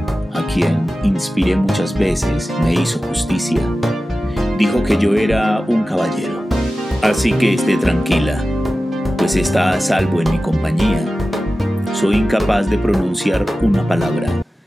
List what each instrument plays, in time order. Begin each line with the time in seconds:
Already playing: analog synth pad C3 D#3 G#3 D#4, synth keys C4 D#4 G#4 D#5
0.08 fm bass G#1, cajon bass
0.35 synth keys C4 D#4 G#4 D#5, cajon slap
0.48 fm bass G#1
0.61 fm bass G#2, synth keys C4 D#4 G#4 F5, cajon slap
0.88 synth keys C4 D#4 G#4 D#5, cajon bass
1.02 fm bass A#1
1.15 synth keys C4 D#4 G#4 D#5, cajon slap
1.42 fm bass C2, synth keys C4 D#4 G#4 A#4, cajon bass
1.69 fm bass G#2, synth keys C4 D#4 G#4 D#5, cajon slap
1.95 fm bass A#1, synth keys C4 D#4 G#4 D#5
2.09 fm bass F1
2.22 fm bass A#1, analog synth pad D3 F3 A#3 F4, synth keys A#3 D4 F4 D5, cajon bass
2.49 synth keys A#3 D4 F4 C5, cajon slap
2.63 fm bass A#1, cajon bass
2.76 fm bass A#2, synth keys A#3 D4 F4 D5, cajon slap
3.02 synth keys A#3 D4 F4 D5, cajon bass
3.16 fm bass A#1
3.29 synth keys A#3 D4 F4 D5, cajon bass
3.56 fm bass A#1, synth keys A#3 D4 F4 D5, cajon bass
3.83 fm bass A#2, synth keys A#3 D4 F4 D5, cajon slap
4.09 fm bass A#1, synth keys A#3 D4 F4 D5
4.23 fm bass C2
4.36 fm bass F1, analog synth pad D#3 G#3 C4, synth keys G#3 D#4 F4 C5, cajon bass
4.63 synth keys G#3 D#4 F4 C5
4.77 fm bass F1
4.90 fm bass F2, synth keys G#3 D#4 F4 D5, cajon slap
5.17 synth keys G#3 D#4 F4 C5, cajon bass
5.30 fm bass G1
5.43 synth keys G#3 D#4 F4 C5
5.70 synth keys G#3 D#4 F4 C5
5.97 synth keys G#3 D#4 F4 C5
6.24 synth keys G#3 D#4 F4 D5
6.51 fm bass C2, analog synth pad D#3 A#3 C4 G4, synth keys A#3 C4 D#4 G4 C5, cajon bass, downlifter
6.77 synth keys A#3 C4 D#4 G4 A#4, cajon slap
6.91 fm bass C2, cajon bass
7.04 synth keys A#3 C4 D#4 G4 C5, cajon slap
7.18 fm bass C2
7.31 fm bass C3, synth keys A#3 C4 D#4 G4 C5, cajon bass
7.58 synth keys A#3 C4 D#4 G4 C5, cajon slap
7.85 fm bass C2, synth keys A#3 C4 D#4 G4 C5, cajon bass
8.11 fm bass C2, synth keys A#3 C4 D#4 G4 D#5, cajon slap
8.38 fm bass G1, analog synth pad D3 G3, synth keys D4 G4 C5
8.65 cajon bass
8.92 synth keys D4 G4 C5, cajon slap
9.05 fm bass G1, cajon bass
9.19 synth keys D4 G4 A#4, cajon slap
9.32 fm bass G1
9.45 fm bass G2, synth keys D4 G4 C5, cajon bass
9.72 synth keys D4 G4 C5, cajon bass
9.99 fm bass G2, synth keys D4 G4 A#4, cajon bass
10.26 fm bass G1, synth keys D4 G4 C5, cajon slap
10.52 fm bass D2, synth keys D4 G4 C5
10.79 fm bass G1, analog synth pad D#3 A#3 F4, synth keys G3 A#3 D#4 F4 A#4, cajon bass
11.06 synth keys G3 A#3 D#4 F4 A#4, cajon slap
11.20 fm bass G1, cajon bass
11.33 synth keys G3 A#3 D#4 F4 A#4, cajon slap
11.46 fm bass G1
11.60 fm bass G2, synth keys G3 A#3 D#4 F4 A#4, cajon bass
11.86 synth keys G3 A#3 D#4 F4 A#4, cajon slap
12.13 fm bass G1, synth keys G3 A#3 D#4 F4 G4, cajon bass
12.40 fm bass G1, synth keys G3 A#3 D#4 F4 A#4, cajon slap
12.67 fm bass A#1, analog synth pad D3 F3, synth keys D4 F4 A#4
12.94 cajon bass
13.20 synth keys D4 F4 A#4, cajon slap
13.34 fm bass A#1, cajon bass
13.47 synth keys D4 F4 A#4, cajon slap
13.61 fm bass A#1
13.74 fm bass A#2, synth keys D4 F4 A#4, cajon bass
14.01 synth keys D4 F4 A#4, cajon bass
14.27 fm bass F2, synth keys D4 F4 A#4, cajon bass